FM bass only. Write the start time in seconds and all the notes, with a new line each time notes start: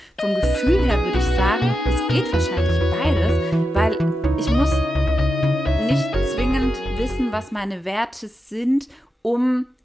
0.43 B1
0.67 B1
0.79 B1
0.90 B1
1.14 B1
1.26 B1
1.38 B1
1.62 B2
1.86 B1
2.10 B2
2.33 E2
2.57 E2
2.69 E2
2.81 E2
3.05 E2
3.17 E2
3.28 E2
3.52 E3
3.76 E2
4.00 E3
4.24 C#2
4.48 C#2
4.59 C#2
4.71 C#2
4.95 C#2
5.07 C#2
5.19 C#2
5.43 C#3
5.67 C#2
5.90 C#3
6.14 F#1
6.38 F#1
6.50 F#1
6.62 F#1
6.86 F#1
6.97 F#1
7.09 F#1
7.33 F#2
7.57 F#1
7.81 F#2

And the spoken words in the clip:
vom Gefühl her würde ich sagen, es geht wahrscheinlich beides, weil ich muss nicht zwingend wissen, was meine Werte sind, um